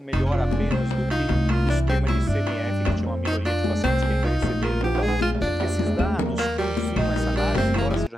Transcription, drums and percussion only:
0.13 high bongo medium
0.13 high conga soft
0.13 high timbale medium
0.13 claves medium
0.32 high bongo soft
0.32 high conga soft
0.32 high timbale medium
0.51 high bongo medium
0.51 high conga medium
0.71 high bongo soft
0.71 high conga medium
0.71 high timbale medium
0.71 claves medium
0.91 high bongo medium
0.91 high conga soft
1.10 high bongo soft
1.10 high conga soft
1.10 high timbale medium
1.29 high bongo medium
1.29 low bongo medium
1.29 high conga medium
1.29 high timbale medium
1.49 high conga medium
1.49 high timbale medium
1.49 claves medium
1.69 high bongo medium
1.88 high bongo soft
1.88 high conga soft
1.88 high timbale medium
2.07 high bongo medium
2.07 high conga medium
2.07 high timbale medium
2.07 claves medium
2.47 high bongo medium
2.47 high conga soft
2.47 high timbale medium
2.67 high bongo soft
2.67 high conga soft
2.85 high bongo medium
2.85 low bongo medium
2.85 high conga medium
2.85 high timbale medium
2.85 low timbale medium
2.85 claves medium
3.06 high bongo soft
3.25 high bongo medium
3.25 high conga soft
3.25 high timbale medium
3.25 claves medium
3.45 high bongo soft
3.45 high conga soft
3.45 high timbale medium
3.64 high bongo medium
3.64 high conga medium
3.83 high bongo soft
3.83 high conga medium
3.83 high timbale medium
3.83 claves medium
4.03 high bongo medium
4.03 high conga soft
4.23 high bongo soft
4.23 high conga soft
4.23 high timbale medium
4.42 high bongo medium
4.42 low bongo medium
4.42 high conga medium
4.42 high timbale medium
4.42 low timbale medium
4.62 high conga medium
4.62 high timbale medium
4.62 claves medium
4.81 high bongo medium
4.81 high timbale medium
4.95 high timbale medium
5.02 high bongo soft
5.08 high timbale medium
5.21 high bongo medium
5.21 high conga medium
5.21 claves medium
5.35 low timbale medium
5.60 high bongo medium
5.60 high conga soft
5.60 low timbale medium
5.79 high bongo medium
5.79 high conga medium
5.86 low timbale medium
5.99 low bongo medium
5.99 high conga medium
5.99 low timbale medium
5.99 claves medium
6.19 low bongo medium
6.19 low conga medium
6.26 low timbale medium
6.37 high bongo medium
6.37 high conga soft
6.37 high timbale loud
6.37 long guiro medium
6.37 claves medium
6.57 high bongo soft
6.57 high conga soft
6.57 high timbale medium
6.77 high bongo medium
6.77 high conga medium
6.77 short guiro medium
6.96 high bongo soft
6.96 high conga medium
6.96 high timbale medium
6.96 short guiro medium
6.96 claves medium
7.16 high bongo medium
7.16 long guiro medium
7.36 high bongo soft
7.36 high conga soft
7.36 high timbale medium
7.55 high bongo medium
7.55 low bongo medium
7.55 high conga medium
7.55 high timbale medium
7.55 low timbale medium
7.55 short guiro medium
7.74 high conga medium
7.74 high timbale medium
7.74 short guiro medium
7.74 claves medium
7.94 high bongo medium
7.94 high conga soft
7.94 long guiro medium

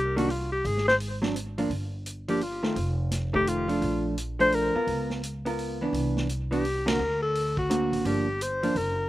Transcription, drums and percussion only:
0.18 open hi-hat soft
0.30 open hi-hat soft
0.65 open hi-hat soft
0.77 snare soft
0.88 snare medium
1.00 open hi-hat medium
1.23 snare medium
1.36 closed hi-hat medium
1.58 open hi-hat soft
1.71 open hi-hat soft
2.06 closed hi-hat medium
2.28 open hi-hat soft
2.41 open hi-hat soft
2.63 snare soft
2.76 open hi-hat soft
3.11 snare soft
3.11 closed hi-hat medium
3.34 kick soft
3.47 closed hi-hat medium
3.69 open hi-hat soft
3.82 open hi-hat soft
4.18 closed hi-hat medium
4.40 open hi-hat soft
4.52 open hi-hat soft
4.88 open hi-hat soft
5.10 snare soft
5.23 closed hi-hat medium
5.46 open hi-hat soft
5.59 open hi-hat soft
5.94 open hi-hat soft
6.17 snare soft
6.29 closed hi-hat medium
6.52 open hi-hat soft
6.65 open hi-hat soft
6.88 snare medium
6.88 ride medium
7.35 open hi-hat medium
7.57 kick medium
7.71 closed hi-hat medium
7.93 open hi-hat soft
8.05 open hi-hat soft
8.41 closed hi-hat medium
8.63 open hi-hat soft
8.76 open hi-hat soft

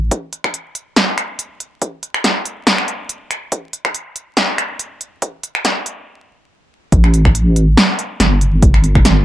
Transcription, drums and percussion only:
0.11 kick loud
0.11 closed hi-hat medium
0.33 closed hi-hat soft
0.44 finger snap medium
0.44 kick medium
0.54 closed hi-hat medium
0.75 closed hi-hat medium
0.96 snare loud
0.96 closed hi-hat medium
1.18 finger snap medium
1.18 closed hi-hat soft
1.39 closed hi-hat medium
1.60 closed hi-hat medium
1.82 kick loud
1.82 closed hi-hat medium
2.03 closed hi-hat medium
2.14 finger snap medium
2.24 snare medium
2.24 closed hi-hat medium
2.45 closed hi-hat medium
2.67 snare loud
2.67 closed hi-hat medium
2.78 finger snap medium
2.88 closed hi-hat medium
3.09 closed hi-hat medium
3.31 finger snap medium
3.31 closed hi-hat medium
3.52 kick loud
3.52 closed hi-hat medium
3.73 closed hi-hat medium
3.85 finger snap medium
3.85 kick medium
3.94 closed hi-hat medium
4.16 closed hi-hat medium
4.37 snare loud
4.37 closed hi-hat medium
4.58 finger snap medium
4.58 closed hi-hat soft
4.79 closed hi-hat medium
5.01 closed hi-hat medium
5.22 kick loud
5.22 closed hi-hat medium
5.43 closed hi-hat medium
5.55 finger snap medium
5.65 snare medium
5.65 closed hi-hat medium
5.86 closed hi-hat medium
6.92 kick loud
6.92 closed hi-hat medium
7.04 finger snap medium
7.14 closed hi-hat medium
7.25 finger snap medium
7.25 kick medium
7.35 closed hi-hat medium
7.56 closed hi-hat medium
7.77 snare loud
7.77 closed hi-hat medium
7.99 closed hi-hat medium
8.20 snare medium
8.20 closed hi-hat medium
8.41 closed hi-hat medium
8.63 kick loud
8.63 closed hi-hat medium
8.74 finger snap medium
8.84 closed hi-hat medium
8.95 finger snap medium
8.95 kick medium
9.05 snare medium
9.05 closed hi-hat medium

